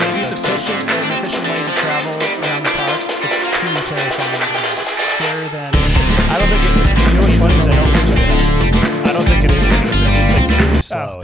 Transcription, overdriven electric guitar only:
Already playing: F3
0.13 C4
0.45 D3
0.67 D3
0.89 A3
1.02 D4
1.11 C4
1.46 D3
1.68 F3
1.90 C4
2.22 G3
2.43 G3
2.66 D4
2.79 G4
2.88 F4
3.23 G3
3.44 A#3
3.67 F4
3.98 G3
4.20 G3
4.42 D4
4.54 G4
4.64 F4
4.99 G3
5.21 A#3
5.74 D3
5.96 C3
6.09 D3
6.18 F3
6.40 C4
6.53 D3
6.85 G3
6.97 D3
7.51 D3
7.73 C3
7.86 D3
7.95 F3
8.17 C4
8.30 D3
8.61 G3
8.74 D3
9.27 G3
9.50 F3
9.62 G3
9.72 A#3
9.93 F4
10.06 G3
10.38 C4
10.50 G3

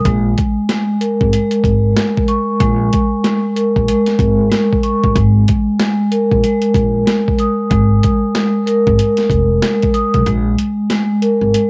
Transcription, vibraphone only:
0.05 G#3
0.71 G#3
1.01 A#4
1.33 G#3
1.97 G#3
2.28 C#6
2.61 G#3
3.24 G#3
3.56 A#4
3.88 G#3
4.50 G#3
4.83 C#6
5.17 G#3
5.80 G#3
6.12 A#4
6.45 G#3
7.06 G#3
7.40 D#6
7.70 G#3
8.35 G#3
8.66 A#4
8.98 G#3
9.63 G#3
9.94 D#6
10.26 G#3
10.92 G#3
11.22 A#4
11.54 G#3

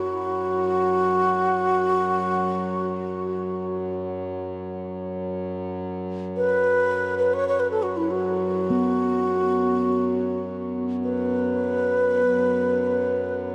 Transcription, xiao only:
0.00 F#4
6.36 B4
7.18 B4
7.34 C#5
7.48 C#5
7.60 B4
7.71 A4
7.83 F#4
7.97 E4
8.11 F#4
11.04 B4

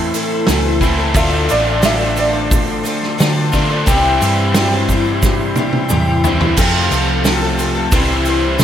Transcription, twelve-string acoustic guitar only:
Already playing: A3 C4 E4 A4
0.15 A3 C4 E4 A4
0.49 A2 E3 A3 C4 E4 A4
0.82 A3 C4 E4 A4
0.98 A3 C4 E4 A4
1.15 D3 F3 C4 D4 A4
1.49 F3 C4 D4 A4
1.82 D3 F3 C4 D4 A4
1.98 C4 D4 A4
2.16 F3 C4 D4 A4
2.33 C4 D4 A4
2.83 F3 C4 D4 A4
3.18 D3 F3 C4 D4 A4
3.52 F3 C4 D4 A4
3.69 C4 D4 A4
3.86 C3 G3 C4 E4 G4
4.20 G3 C4 E4 G4
4.56 C3 G3 C4 E4 G4
4.72 C4 E4 G4
4.89 G3 C4 E4 G4
5.05 C4 E4 G4
5.56 G3 C4 E4 G4
5.89 C3 G3 C4 E4 G4
6.24 G3 C4 E4 G4
6.41 C4 E4 G4
6.57 F3 C4 G4 A4
6.90 F3 C4 G4 A4
7.24 F3 C4 G4 A4
7.42 C4 G4 A4
7.57 F3 C4 G4 A4
7.75 C4 G4 A4
7.92 C3 G3 C4 E4 C5
8.26 G3 C4 E4 C5
8.59 C3 G3 C4

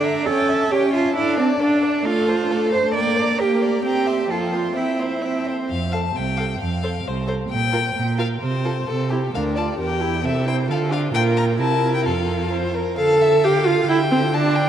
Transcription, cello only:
Already playing: D4
0.26 A4
0.72 G4
0.94 F4
1.16 E4
1.38 C4
1.60 D4
2.05 F4
2.72 C5
2.94 D5
3.40 G4
3.84 G4
4.30 F4
4.77 E4
5.70 F2
6.15 C2
6.60 F2
7.04 C2
7.50 A#2
7.95 A#2
8.41 C3
8.87 C3
9.34 D2
9.79 E2
10.24 C3
10.69 D3
11.14 A#2
11.59 C3
12.06 F2
12.98 D3
13.89 D3

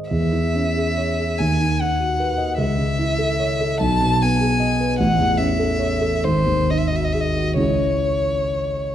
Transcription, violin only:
0.11 E5
1.38 G#5
1.81 F#5
2.59 E5
3.81 A5
4.22 G#5
4.99 F#5
5.38 E5
6.24 C5
6.70 D#5
6.78 E5
6.87 D#5
6.96 E5
7.04 D#5
7.13 E5
7.21 D#5
7.59 C#5

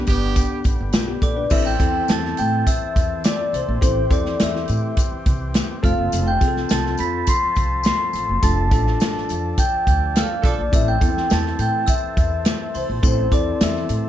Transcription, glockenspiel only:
1.23 D6
1.52 E6
1.67 G6
2.11 A6
2.38 G6
2.67 E6
3.25 D6
3.55 C6
3.83 C6
4.13 D6
4.43 E6
5.84 F6
6.28 G6
6.71 A6
7.00 B6
7.30 C7
7.87 C7
8.44 A6
9.60 G6
9.88 G6
10.17 F6
10.47 D6
10.74 E6
10.88 G6
11.33 A6
11.60 G6
11.87 E6
12.75 C6
13.03 C6
13.32 D6
13.62 E6

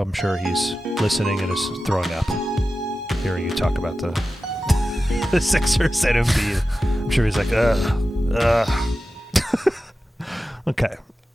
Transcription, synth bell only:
0.19 F5
0.45 G#5
0.98 A#5
1.24 C6
1.51 C#6
1.91 A#5
2.30 G#5
4.43 F#5
4.63 A#5
4.70 G#5
5.23 A#5
5.49 G#5
8.68 A#5

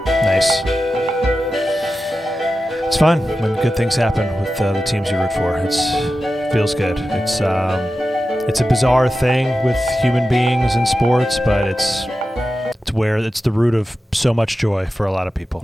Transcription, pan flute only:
0.06 E5
0.66 B4
1.53 D5
2.41 E5
2.70 B4
3.28 A4
3.36 B4
3.42 A4
3.57 B4
4.16 D5
5.04 E5
5.91 F#5
6.22 D5
6.80 B4
7.10 D5
7.69 D5
8.57 E5
9.44 E5
10.32 F#5
10.44 G5
11.20 C5
12.08 D5
12.37 D#5

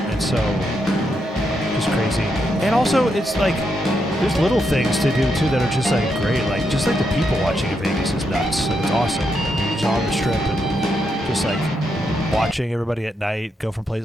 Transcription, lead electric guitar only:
4.36 D#5
5.37 G5
5.85 F5
6.04 C#5
6.11 D#5
8.35 G5
9.35 A#5
9.85 G#5
10.11 G5
12.34 F5

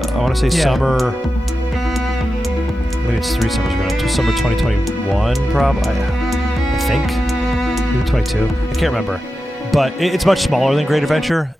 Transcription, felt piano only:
Already playing: B3 C#4 F#4 B4
0.03 B3
0.16 B3
0.28 F#4
0.40 B4
0.51 B4
0.64 C#4
0.75 B3
0.88 B3
1.00 F#4
1.13 B4
1.25 B3
1.36 B3
1.48 E4
1.61 B4
1.73 B4
1.84 E4
1.96 B3
2.09 B3
2.20 E4
2.33 B4
2.44 B4
2.56 E4
2.68 B3
2.81 B3
2.93 E4
3.04 B4
3.17 B4
3.29 E4
3.41 B3
3.54 B3
3.66 E4
3.79 B4
3.90 B4
4.02 E4
4.14 B3
4.27 B3
4.39 E4
4.51 B4
4.63 B4
4.75 E4
4.88 B3
4.99 B3
5.11 E4
5.23 B4
5.35 B4
5.47 E4
5.61 B3
5.72 B3
5.84 E4
5.96 B4
6.09 B4
6.20 E4
6.33 B3
6.45 B3
6.57 E4
6.69 B4
6.82 B4
6.93 E4
7.05 B3
7.18 B3
7.30 E4
7.42 B4
7.54 B4
7.66 E4
7.78 B3
7.91 B3
8.03 E4
8.15 B4
8.27 B4
8.39 E4
8.51 B3
8.63 B3
8.75 E4
8.87 B4
9.00 B3
9.11 B3
9.23 C#4
9.35 B4
9.47 B4
9.60 C#4
9.72 B3
9.85 B3
9.96 C#4
10.08 B4
10.19 B4
10.32 C#4
10.44 B3
10.56 B3
10.68 C#4
10.80 B4
10.92 B4
11.05 C#4
11.17 B3

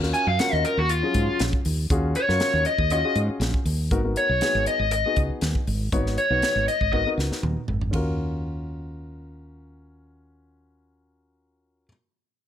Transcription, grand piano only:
0.03 C#4 F4 F#4 A#4
0.40 C#4 F4 F#4 A#4
1.03 F#3 C#4 F4 G#4
1.91 C#4 F4 F#4 G#4
2.28 C#4 F4 F#4 A#4
2.91 C#4 F4 F#4 C#5
3.04 C#4 F4 F#4 G#4
3.91 B3 D#4 F#4 A#4
4.04 B3 D#4 F#4 A#4
4.41 B3 D#4 F#4 G#4
5.06 B3 D#4 F#4 G#4
5.92 B3 D#4 F#4 C#5
6.30 B3 D#4 F#4 B4
6.93 B3 D#4 F#4 A#4
7.06 B3 D#4 F#4 A#4
7.91 C#4 F4 F#4
7.95 A#4

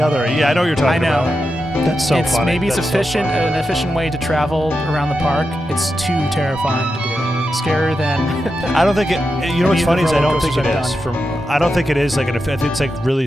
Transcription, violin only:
0.08 D#5
0.28 E5
0.60 G4
0.77 B4
1.08 E5
1.27 F#5
1.43 E5
1.59 F#5
1.76 G5
2.06 F#5
2.24 G5
2.56 B4
2.73 E5
3.05 F#5
4.72 A5
5.02 F#5
5.19 G5
5.51 B4
5.69 D5
6.02 F#5
6.19 G5
6.50 B5
6.68 E6
6.99 C#6
7.16 D6
7.48 B5
7.66 G5
7.98 A5
8.16 B5
8.48 A5
8.66 G#5
8.98 G5
9.16 F#5
9.49 B4
9.97 C6
10.63 A5

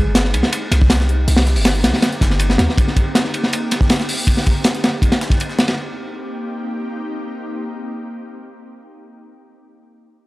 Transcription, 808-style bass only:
0.06 G1
0.34 C2
0.71 C2
1.28 C2
1.56 G1
1.84 C2
2.21 G1
2.59 D#2

